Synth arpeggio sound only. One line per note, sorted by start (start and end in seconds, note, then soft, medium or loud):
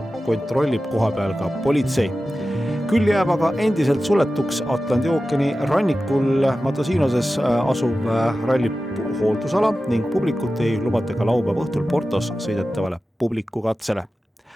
0.14 0.22 C4 loud
0.28 0.36 E3 medium
0.42 0.54 A3 medium
0.56 0.64 C3 medium
0.70 0.78 E3 loud
0.99 1.04 A2 medium
1.13 1.18 C4 medium
1.27 1.39 E3 medium
1.41 1.53 E3 medium
1.55 1.68 A3 medium
1.69 1.74 C3 medium
1.84 1.88 C3 loud
1.98 2.03 G2 medium
2.12 2.20 D4 medium
2.26 2.34 D3 medium
2.40 2.52 G3 medium
2.54 2.62 A#2 medium
2.68 2.77 D3 loud
2.97 3.02 G2 medium
3.10 3.19 D4 medium
3.25 3.33 D3 medium
3.39 3.51 G3 medium
3.53 3.61 A#2 medium
3.67 3.76 D3 loud
3.96 4.01 G2 medium
4.10 4.18 D4 medium
4.24 4.32 D3 medium
4.38 4.50 G3 medium
4.52 4.60 A#2 medium
4.66 4.74 D3 loud
4.95 5.00 G2 medium
5.09 5.17 D4 medium
5.23 5.31 D3 medium
5.37 5.50 G3 medium
5.51 5.60 A#2 medium
5.65 5.74 D3 loud
5.94 5.99 G2 medium
6.08 6.16 D4 medium
6.22 6.30 D3 medium
6.36 6.49 G3 medium
6.50 6.59 A#2 medium
6.64 6.73 D3 loud
6.93 6.98 G2 medium
7.07 7.15 D4 medium
7.21 7.29 D3 medium
7.35 7.48 G3 medium
7.49 7.58 A#2 medium
7.64 7.72 D3 loud
7.92 7.97 G2 medium
8.06 8.14 D4 medium
8.20 8.28 D3 medium
8.34 8.47 G3 medium
8.49 8.57 A#2 medium
8.63 8.71 D3 loud
8.91 8.96 G2 medium
9.05 9.13 D4 medium
9.19 9.28 D3 medium
9.33 9.46 G3 medium
9.48 9.56 A#2 medium
9.62 9.70 D3 loud
9.90 9.95 G2 medium
10.04 10.12 D4 medium
10.18 10.27 D3 medium
10.32 10.45 G3 medium
10.46 10.55 A#2 medium
10.61 10.69 D3 loud
10.89 10.94 G2 medium
11.17 11.22 A#2 medium
11.31 11.40 F4 medium
11.46 11.54 F3 medium
11.60 11.72 A#3 medium
11.74 11.82 D3 medium
11.88 11.96 F3 loud
12.16 12.21 A#2 medium
12.30 12.39 F4 medium
12.45 12.53 F3 medium
12.59 12.71 A#3 medium
12.73 12.81 D3 medium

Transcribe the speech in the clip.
kontrollib kohapeal ka politsei. Küll jääb aga endiselt suletuks Atlandi ookeani rannikul Matosinoses äh, asuv äh, ralli hooldusala ning publikut ei lubata ka laupäeva õhtul Portos sõidetavale publikukatsele